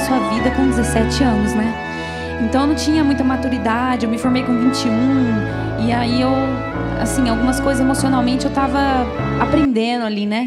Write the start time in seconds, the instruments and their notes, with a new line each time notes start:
Already playing: grand piano C#2 E4, double bass section C#2, viola section C#4 E4, violin section A4
0.00 grand piano C#4
0.07 cello section E4, violin section A5, oboe C#6
0.19 grand piano E4
0.36 double bass section D2, grand piano D2, viola section B3 F#4, cello section F#4, violin section B4 F#5, oboe B5
0.53 violin section F#5, oboe A5
0.59 grand piano F#4
0.65 oboe F#5
0.69 violin section D5
0.79 grand piano B3
0.83 violin section E5, oboe G#5
0.99 viola section B3 F#4, grand piano F#4, violin section B4 F#5, oboe A5
1.21 grand piano B3
1.43 grand piano F#4
1.61 double bass section E2, grand piano E2, viola section B3 E4, cello section E4, violin section B4 F#5, oboe A5
1.85 grand piano E4
2.06 grand piano B3
2.27 viola section B3, grand piano E4, violin section B4 E5, oboe G#5
2.49 grand piano B3
2.70 grand piano E4
2.91 grand piano B2
3.13 grand piano E4
3.23 viola section D4
3.34 grand piano B3
3.56 viola section C#4, grand piano E4
3.81 grand piano B3
3.90 violin section B4, oboe D5
4.01 grand piano E4
4.21 double bass section A1, grand piano A1, viola section C#4 E4, violin section A4 C#5, cello section A4, oboe E5
4.44 grand piano E4
4.65 grand piano C#4
4.87 grand piano E4
5.08 grand piano C#4
5.17 violin section E5, oboe G#5
5.30 grand piano E4
5.49 grand piano E2, cello section F#4, violin section D5, oboe F#5
5.70 grand piano E4
5.80 cello section G#4
5.91 grand piano C#4
6.10 viola section C#4 E4, grand piano E4, violin section A4 C#5, cello section A4, oboe E5
6.34 grand piano C#4
6.42 cello section B4
6.54 grand piano E4
6.71 double bass section A#1, grand piano A#1, viola section C#4 E4, violin section F#4 C#5, cello section A#4, oboe F#5
6.95 grand piano E4
7.04 cello section G#4
7.16 grand piano C#4
7.35 grand piano E4, cello section F#4
7.58 grand piano C#4
7.64 cello section E4
7.79 grand piano E4
7.95 double bass section B1, grand piano B1, cello section D4, viola section D4, violin section A4
8.17 grand piano D4
8.37 grand piano A3
8.55 double bass section D2, grand piano D4, cello section F#4
8.76 grand piano A3
8.85 cello section G#4, violin section B4, oboe D5
8.98 grand piano D4
9.15 double bass section C#2, grand piano C#2, viola section C#4 E4, violin section A4 C#5, cello section A4, oboe E5
9.38 grand piano C#4
9.58 grand piano A3